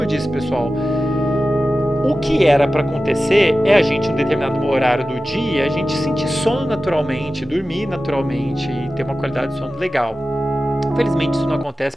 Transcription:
0.00 0.54 G#1 medium
0.00 0.26 D#3 soft
0.00 0.17 G#3 medium
0.00 2.89 G#4 soft
0.00 0.26 D#5 soft
0.18 0.56 B3 medium
0.57 2.11 C2 medium
0.57 2.94 D#3 medium
0.57 1.37 D#4 medium
0.57 2.16 D#5 medium
1.36 2.13 G#4 medium
2.14 2.94 C#2 medium
2.14 2.90 G#4 medium
2.14 5.24 E5 medium
2.92 4.98 A1 medium
2.92 5.26 C#3 medium
2.92 4.07 A4 medium
2.92 7.33 A4 soft
4.10 4.50 F#4 medium
4.49 4.87 E4 medium
5.25 6.86 F#1 medium
5.25 7.33 D#3 medium
5.25 6.40 D#4 medium
5.25 7.32 D#5 soft
6.44 6.83 C#4 soft
6.84 7.65 G#1 soft
6.84 7.67 C4 medium
7.66 9.74 C#2 soft
7.66 9.74 E3 soft
7.66 9.70 C#4 soft
7.66 9.74 G#4 soft
7.66 8.36 C#5 soft
8.49 8.91 F#5 soft
8.89 9.32 E5 soft
9.30 9.72 D#5 soft
9.71 10.11 C#5 soft
10.11 11.63 C#2 medium
10.11 10.92 G#3 soft
10.11 10.92 G#4 medium
10.11 10.87 E5 soft
10.90 11.31 F#3 soft
10.90 11.63 C#4 soft
10.90 11.63 E4 medium
10.90 11.63 D#5 soft
11.29 11.63 E3 soft

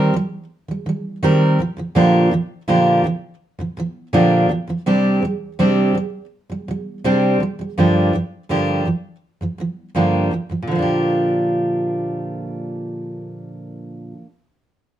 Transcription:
0.00 0.12 D#3 medium
0.00 0.14 G3 medium
0.00 0.14 C4 medium
0.00 0.14 G4 medium
0.00 0.14 A#4 medium
0.14 0.43 D#3 medium
0.14 0.44 G3 medium
0.68 0.85 D#3 soft
0.68 0.88 G3 medium
0.86 1.15 D#3 medium
0.86 1.17 G3 medium
1.23 1.59 D#3 medium
1.23 1.59 G3 medium
1.23 1.59 C4 medium
1.23 1.60 G4 medium
1.23 1.60 A#4 medium
1.59 1.75 A#2 soft
1.59 1.77 D3 medium
1.59 1.78 F3 medium
1.77 1.94 A#2 soft
1.77 1.94 D3 soft
1.77 1.95 F3 medium
1.95 2.30 A#2 medium
1.95 2.32 D3 medium
1.95 2.32 F3 medium
1.95 2.32 A#3 medium
1.95 2.32 D4 medium
1.95 2.32 G4 medium
2.31 2.60 A#2 medium
2.31 2.61 D3 medium
2.31 2.62 F3 medium
2.68 3.03 A#2 medium
2.68 3.04 D3 medium
2.68 3.04 F3 medium
2.68 3.05 A#3 medium
2.68 3.05 D4 medium
2.68 3.05 G4 medium
3.04 3.33 A#2 medium
3.04 3.34 D3 medium
3.04 3.35 F3 medium
3.59 3.76 A#2 soft
3.59 3.77 D3 soft
3.59 3.78 F3 medium
3.77 4.06 A#2 medium
3.77 4.07 D3 medium
3.77 4.07 F3 medium
4.13 4.48 A#2 medium
4.13 4.49 D3 medium
4.13 4.50 F3 medium
4.13 4.50 A#3 medium
4.13 4.50 D4 medium
4.13 4.50 G4 medium
4.49 4.66 A#2 medium
4.49 4.68 D3 medium
4.49 4.69 F3 medium
4.67 4.86 A#2 soft
4.67 4.86 D3 medium
4.67 4.86 F3 medium
4.86 5.21 C3 medium
4.86 5.23 G3 medium
4.86 5.23 C4 medium
4.86 5.23 D4 medium
4.86 5.23 G4 medium
5.22 5.52 C3 medium
5.22 5.53 G3 medium
5.59 5.94 C3 medium
5.59 5.95 G3 medium
5.59 5.96 C4 medium
5.59 5.96 D4 medium
5.59 5.96 G4 medium
5.95 6.24 C3 medium
6.50 6.67 C3 soft
6.50 6.69 G3 medium
6.68 6.97 C3 medium
6.68 6.98 G3 medium
7.04 7.39 C3 medium
7.04 7.41 G3 medium
7.04 7.41 C4 medium
7.04 7.41 D4 medium
7.04 7.42 G4 medium
7.40 7.58 C3 soft
7.40 7.60 G3 medium
7.59 7.77 C3 soft
7.59 7.78 G3 soft
7.78 8.12 G2 medium
7.78 8.13 D3 medium
7.78 8.14 F3 medium
7.78 8.14 A#3 medium
7.78 8.14 D4 medium
7.78 8.15 G4 medium
8.13 8.42 G2 medium
8.13 8.43 D3 medium
8.13 8.44 F3 medium
8.49 8.84 G2 medium
8.49 8.86 D3 medium
8.49 8.86 F3 medium
8.49 8.87 A#3 medium
8.49 8.87 D4 medium
8.49 8.87 G4 medium
8.85 9.15 G2 soft
8.85 9.16 D3 medium
8.85 9.16 F3 medium
9.41 9.57 G2 soft
9.41 9.59 D3 soft
9.41 9.60 F3 soft
9.58 9.88 G2 medium
9.58 9.89 D3 medium
9.58 9.89 F3 medium
9.95 10.30 G2 medium
9.95 10.32 D3 medium
9.95 10.32 F3 medium
9.95 10.32 A#3 medium
9.95 10.32 D4 medium
9.95 10.32 G4 medium
10.31 10.48 G2 soft
10.31 10.50 D3 medium
10.31 10.51 F3 medium
10.50 10.62 G2 soft
10.50 10.66 D3 soft
10.50 10.69 F3 soft
10.62 14.12 A#2 medium
10.67 14.17 D3 medium
10.67 14.21 F3 medium
10.75 14.25 A#3 medium
10.75 14.29 D4 medium
10.82 14.32 G4 medium

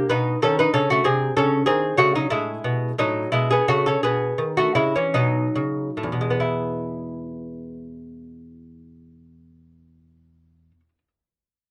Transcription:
0.09 0.35 B2 medium
0.09 0.39 D#4 medium
0.09 0.40 B4 loud
0.42 0.67 D#3 medium
0.42 0.57 C#4 medium
0.42 0.57 A4 medium
0.59 0.73 D#4 medium
0.59 0.73 B4 medium
0.74 0.98 C#3 medium
0.74 0.88 C#4 medium
0.74 0.89 A4 loud
0.90 1.05 A3 medium
0.90 1.05 F#4 medium
1.04 1.29 C3 medium
1.04 1.34 C4 medium
1.04 1.34 G#4 medium
1.37 1.61 C#3 medium
1.37 1.66 C#4 medium
1.37 1.66 A4 medium
1.66 1.92 D#3 medium
1.66 1.97 C4 medium
1.66 1.97 G#4 medium
1.97 2.24 C#3 medium
1.97 2.14 A3 medium
1.97 2.15 F#4 loud
2.15 2.31 F#3 medium
2.15 2.30 D#4 medium
2.30 2.57 A2 medium
2.30 2.94 G#3 medium
2.30 2.95 E4 medium
2.64 2.91 B2 medium
2.98 3.25 A2 medium
2.98 3.30 F#3 medium
2.98 3.30 D#4 medium
3.32 3.59 B2 medium
3.32 3.48 G#3 medium
3.32 3.49 E4 medium
3.50 3.66 B3 medium
3.50 3.67 G#4 medium
3.68 3.95 C#3 medium
3.68 3.84 A3 medium
3.68 3.84 F#4 medium
3.86 4.02 C#4 medium
3.86 4.02 A4 medium
4.03 4.32 B2 medium
4.03 4.54 B3 medium
4.03 4.55 G#4 medium
4.38 4.68 D#3 medium
4.57 4.75 A3 medium
4.57 4.75 F#4 medium
4.75 4.96 C#3 medium
4.75 4.93 G#3 medium
4.75 4.94 E4 medium
4.96 5.14 E3 soft
4.96 5.14 C#4 medium
5.14 5.47 B2 medium
5.14 6.20 F#3 medium
5.14 6.36 D#4 medium
5.56 5.89 C#3 medium
5.97 6.12 A2 soft
6.03 10.71 E2 medium
6.12 10.80 B2 medium
6.21 10.88 G#3 soft
6.30 10.98 B3 soft
6.40 11.08 E4 medium

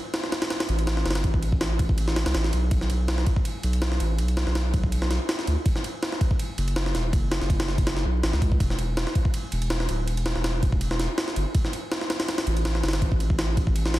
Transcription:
0.14 snare loud
0.14 ride medium
0.24 snare medium
0.32 snare loud
0.32 ride medium
0.42 snare loud
0.42 ride medium
0.50 snare loud
0.50 ride medium
0.60 snare loud
0.60 ride medium
0.69 1.04 A1 loud
0.69 ride medium
0.79 ride soft
0.87 snare loud
0.87 ride medium
0.97 snare medium
1.06 1.26 G1 loud
1.06 snare medium
1.06 ride medium
1.10 snare medium
1.10 ride medium
1.15 snare loud
1.15 ride medium
1.24 1.51 A1 loud
1.24 kick medium
1.24 ride medium
1.34 kick medium
1.42 ride medium
1.52 2.24 A1 loud
1.52 kick loud
1.61 snare loud
1.61 ride medium
1.79 kick loud
1.79 ride medium
1.89 kick medium
1.98 ride medium
2.08 snare medium
2.16 snare loud
2.16 ride medium
2.26 2.34 C2 medium
2.26 snare loud
2.26 ride medium
2.35 2.51 A1 loud
2.35 snare loud
2.35 ride medium
2.44 snare medium
2.53 3.25 B1 loud
2.53 ride medium
2.71 kick loud
2.71 ride medium
2.81 snare soft
2.90 ride medium
3.08 snare loud
3.08 ride medium
3.18 snare medium
3.26 kick loud
3.26 ride medium
3.36 kick loud
3.45 ride medium
3.63 3.99 B1 loud
3.63 ride medium
3.73 ride soft
3.82 snare loud
3.82 ride medium
3.92 snare medium
4.00 4.20 A1 loud
4.00 ride medium
4.19 4.45 B1 loud
4.19 ride medium
4.28 ride soft
4.37 snare loud
4.37 ride medium
4.47 5.19 B1 loud
4.47 snare soft
4.55 snare loud
4.55 ride medium
4.74 kick loud
4.74 ride medium
4.83 kick medium
4.92 ride medium
5.02 snare medium
5.11 snare medium
5.11 ride medium
5.29 snare loud
5.29 ride medium
5.39 snare medium
5.47 5.56 D2 loud
5.47 ride medium
5.66 kick loud
5.66 ride medium
5.76 snare soft
5.84 ride medium
6.03 snare loud
6.03 ride medium
6.12 snare medium
6.21 kick loud
6.21 ride medium
6.31 kick loud
6.39 ride medium
6.58 6.93 F#1 loud
6.58 ride medium
6.68 ride soft
6.76 snare loud
6.76 ride medium
6.86 snare medium
6.95 7.15 E1 loud
6.95 snare medium
6.95 ride medium
7.13 7.40 F#1 loud
7.13 kick loud
7.13 ride medium
7.31 snare loud
7.31 ride medium
7.41 8.05 F#1 loud
7.41 snare soft
7.50 kick medium
7.50 ride medium
7.60 snare loud
7.60 ride medium
7.68 snare soft
7.78 kick medium
7.78 ride medium
7.87 snare loud
7.87 ride medium
7.97 snare soft
8.05 8.22 B1 medium
8.23 8.32 A1 medium
8.23 snare loud
8.23 ride medium
8.33 8.59 C#2 loud
8.33 snare soft
8.42 kick medium
8.42 ride medium
8.52 kick medium
8.60 9.05 E1 loud
8.60 kick loud
8.60 ride medium
8.70 snare soft
8.79 ride medium
8.97 snare loud
8.97 ride medium
9.07 snare medium
9.15 kick loud
9.15 ride medium
9.25 kick loud
9.34 ride medium
9.52 9.88 E1 loud
9.52 ride medium
9.62 ride soft
9.70 snare loud
9.70 ride medium
9.80 snare medium
9.89 10.09 D1 loud
9.89 ride medium
10.07 10.34 E1 loud
10.07 ride medium
10.17 ride soft
10.26 snare loud
10.26 ride medium
10.35 11.08 E1 medium
10.35 snare soft
10.44 snare loud
10.44 ride medium
10.63 kick loud
10.63 ride medium
10.72 kick loud
10.81 ride medium
10.91 snare medium
10.99 snare medium
10.99 ride medium
11.18 snare loud
11.18 ride medium
11.28 snare medium
11.36 11.45 G1 medium
11.36 ride medium
11.55 kick loud
11.55 ride medium
11.65 snare soft
11.73 ride medium
11.92 snare loud
11.92 ride medium
12.01 snare medium
12.10 snare loud
12.10 ride medium
12.20 snare loud
12.20 ride medium
12.28 snare loud
12.28 ride medium
12.38 snare loud
12.38 ride medium
12.47 12.82 A1 loud
12.47 ride medium
12.57 ride soft
12.65 snare loud
12.65 ride medium
12.75 snare medium
12.83 13.03 G1 loud
12.83 snare medium
12.83 ride medium
12.88 snare loud
12.88 ride medium
12.93 snare loud
12.93 ride medium
13.02 13.29 A1 loud
13.02 kick medium
13.02 ride medium
13.12 kick medium
13.20 ride medium
13.30 13.99 A1 loud
13.30 kick loud
13.39 snare loud
13.39 ride medium
13.57 kick loud
13.57 ride medium
13.67 kick medium
13.76 ride medium
13.86 snare medium
13.94 snare loud
13.94 ride medium

